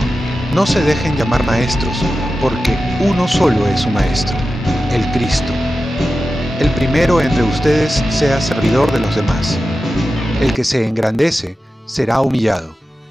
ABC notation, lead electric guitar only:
X:1
M:4/4
L:1/16
Q:"Swing" 1/4=91
K:Emix
V:1 name="Lead electric guitar"
b4 a3 a8- a | f2 f8 z2 f4 | e3 d3 e6 f2 e2- | e12- e2 z2 |]